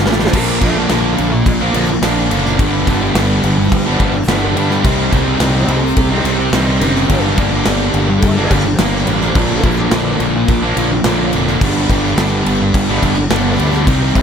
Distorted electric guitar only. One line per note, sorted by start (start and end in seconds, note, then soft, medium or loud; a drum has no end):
0.06 0.32 G2 medium
0.06 0.32 D3 medium
0.06 0.32 G3 loud
0.34 0.88 A#2 loud
0.34 0.60 D3 loud
0.34 0.62 F3 loud
0.34 0.62 A#3 loud
0.34 0.63 D4 loud
0.61 0.89 D3 medium
0.61 0.78 F3 medium
0.61 0.76 A#3 medium
0.61 0.75 D4 medium
0.75 0.91 F3 medium
0.75 0.90 A#3 medium
0.75 0.92 D4 medium
0.90 1.60 A#2 loud
0.90 1.32 D3 loud
0.90 1.32 F3 loud
0.90 1.32 A#3 loud
0.90 1.32 D4 loud
1.33 muted distorted electric guitar stroke medium
1.61 1.74 F3 medium
1.61 1.75 A#3 medium
1.61 1.76 D4 medium
1.75 1.89 D3 medium
1.75 1.88 F3 medium
1.75 1.88 A#3 medium
1.75 1.88 D4 medium
1.89 muted distorted electric guitar stroke medium
2.02 2.57 A#2 medium
2.02 2.29 D3 medium
2.02 2.30 F3 loud
2.02 2.30 A#3 loud
2.02 2.31 D4 loud
2.30 2.57 D3 medium
2.30 2.46 F3 medium
2.30 2.45 A#3 medium
2.30 2.44 D4 medium
2.45 2.58 F3 medium
2.45 2.58 A#3 medium
2.45 2.57 D4 medium
2.59 3.14 G2 loud
2.59 2.86 D3 loud
2.59 2.88 G3 loud
2.59 2.88 B3 loud
2.59 2.88 D4 loud
2.87 3.14 D3 medium
2.87 3.03 G3 medium
2.87 3.01 B3 medium
2.87 3.00 D4 medium
3.01 3.16 G3 medium
3.01 3.15 B3 medium
3.01 3.16 D4 medium
3.15 3.86 G2 loud
3.15 3.58 D3 loud
3.15 3.58 G3 loud
3.15 3.57 B3 loud
3.15 3.57 D4 loud
3.58 muted distorted electric guitar stroke medium
3.86 4.00 G3 medium
3.86 4.00 B3 medium
3.86 4.01 D4 medium
3.99 4.14 D3 medium
3.99 4.14 G3 medium
3.99 4.14 B3 medium
3.99 4.13 D4 medium
4.15 muted distorted electric guitar stroke medium
4.29 4.83 G2 medium
4.29 4.56 D3 loud
4.29 4.57 G3 loud
4.29 4.57 B3 loud
4.29 4.58 D4 loud
4.57 4.83 D3 medium
4.57 4.72 G3 medium
4.57 4.70 B3 medium
4.57 4.69 D4 medium
4.70 4.85 G3 medium
4.70 4.83 B3 medium
4.70 4.83 D4 medium
4.85 5.11 C3 loud
4.85 5.13 G3 loud
4.85 5.13 C4 loud
4.85 5.13 D#4 loud
5.12 5.39 C3 medium
5.12 5.28 G3 medium
5.12 5.27 C4 medium
5.12 5.25 D#4 medium
5.27 5.41 G3 medium
5.27 5.40 C4 medium
5.27 5.41 D#4 medium
5.40 6.11 C3 loud
5.40 5.83 G3 loud
5.40 5.82 C4 loud
5.40 5.82 D#4 loud
5.83 muted distorted electric guitar stroke medium
6.10 6.25 G3 medium
6.10 6.24 C4 medium
6.10 6.25 D#4 medium
6.24 6.52 C3 medium
6.24 6.39 G3 medium
6.24 6.38 C4 medium
6.24 6.38 D#4 medium
6.39 muted distorted electric guitar stroke medium
6.53 6.80 C3 loud
6.53 6.82 G3 loud
6.53 6.82 C4 loud
6.53 6.82 D#4 loud
6.81 7.08 C3 medium
6.81 6.97 G3 medium
6.81 6.95 C4 medium
6.81 6.94 D#4 medium
6.95 7.10 G3 medium
6.95 7.09 C4 medium
6.95 7.08 D#4 medium
7.09 7.65 G2 loud
7.09 7.37 D3 medium
7.09 7.38 G3 loud
7.09 7.39 A#3 loud
7.09 7.39 D4 loud
7.38 7.66 D3 medium
7.38 7.54 G3 medium
7.38 7.53 A#3 medium
7.38 7.52 D4 medium
7.52 7.67 G3 medium
7.52 7.68 A#3 medium
7.52 7.68 D4 medium
7.67 8.37 G2 loud
7.67 8.09 D3 loud
7.67 8.10 G3 loud
7.67 8.08 A#3 loud
7.67 8.09 D4 loud
8.09 muted distorted electric guitar stroke medium
8.37 8.51 G3 medium
8.37 8.51 A#3 medium
8.37 8.53 D4 medium
8.51 8.64 D3 medium
8.51 8.65 G3 medium
8.51 8.64 A#3 medium
8.51 8.65 D4 medium
8.65 muted distorted electric guitar stroke medium
8.79 9.34 G2 medium
8.79 9.06 D3 loud
8.79 9.08 G3 loud
8.79 9.08 A#3 loud
8.79 9.09 D4 loud
9.07 9.34 D3 medium
9.07 9.23 G3 medium
9.07 9.21 A#3 medium
9.07 9.21 D4 medium
9.22 9.36 G3 medium
9.22 9.35 A#3 medium
9.22 9.37 D4 medium
9.35 9.91 A#2 medium
9.35 9.62 D3 loud
9.35 9.64 F3 loud
9.35 9.64 A#3 loud
9.35 9.65 D4 loud
9.63 9.92 D3 medium
9.63 9.80 F3 medium
9.63 9.78 A#3 medium
9.63 9.78 D4 medium
9.78 9.93 F3 medium
9.78 9.93 A#3 medium
9.78 9.94 D4 medium
9.92 10.63 A#2 loud
9.92 10.35 D3 loud
9.92 10.35 F3 loud
9.92 10.34 A#3 loud
9.92 10.34 D4 loud
10.36 muted distorted electric guitar stroke medium
10.63 10.77 F3 medium
10.63 10.77 A#3 medium
10.63 10.78 D4 medium
10.77 10.92 D3 medium
10.77 10.92 F3 medium
10.77 10.92 A#3 medium
10.77 10.91 D4 medium
10.92 muted distorted electric guitar stroke medium
11.05 11.60 A#2 loud
11.05 11.32 D3 loud
11.05 11.33 F3 medium
11.05 11.34 A#3 medium
11.05 11.35 D4 loud
11.34 11.60 D3 medium
11.34 11.49 F3 medium
11.34 11.48 A#3 medium
11.34 11.47 D4 medium
11.48 11.61 F3 medium
11.48 11.61 A#3 medium
11.48 11.60 D4 medium
11.62 12.17 G2 loud
11.62 11.89 D3 loud
11.62 11.91 G3 loud
11.62 11.91 B3 loud
11.62 11.91 D4 loud
11.91 12.17 D3 medium
11.91 12.06 G3 medium
11.91 12.04 B3 medium
11.91 12.03 D4 medium
12.04 12.19 G3 medium
12.04 12.19 B3 medium
12.04 12.19 D4 medium
12.19 12.89 G2 medium
12.19 12.60 D3 loud
12.19 12.61 G3 loud
12.19 12.60 B3 loud
12.19 12.60 D4 loud
12.61 muted distorted electric guitar stroke medium
12.89 13.03 G3 medium
12.89 13.03 B3 medium
12.89 13.04 D4 medium
13.03 13.16 D3 medium
13.03 13.17 G3 medium
13.03 13.16 B3 medium
13.03 13.15 D4 medium
13.17 muted distorted electric guitar stroke medium
13.30 13.85 G2 loud
13.30 13.57 D3 medium
13.30 13.59 G3 medium
13.30 13.59 B3 loud
13.30 13.59 D4 loud
13.58 13.85 D3 medium
13.58 13.74 G3 medium
13.58 13.73 B3 medium
13.58 13.71 D4 medium
13.72 13.87 G3 medium
13.72 13.86 B3 medium
13.72 13.85 D4 medium
13.87 14.14 C3 loud
13.87 14.16 G3 loud
13.87 14.16 C4 loud
13.87 14.17 D#4 loud
14.16 14.21 C3 medium
14.16 14.21 G3 medium
14.16 14.21 C4 loud
14.16 14.21 D#4 loud